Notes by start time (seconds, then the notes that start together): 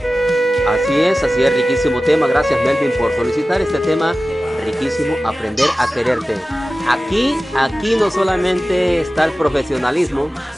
0.03 B4
0.85 C#5
1.24 B4
2.02 B4
2.43 C#5
2.84 B4
3.23 A4
3.64 G#4
4.02 A4
4.85 B4
6.49 C#4
6.70 E4
7.13 F#4
7.31 E4
7.53 G#4
7.72 D#4
7.94 E4
8.13 F#4
8.33 G#4
8.76 A4
8.96 G#4
9.17 F#4
9.61 D#4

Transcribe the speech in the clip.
Así es, así es, riquísimo tema. Gracias Melvin por solicitar este tema riquísimo, aprender a quererte. Aquí, aquí no solamente está el profesionalismo,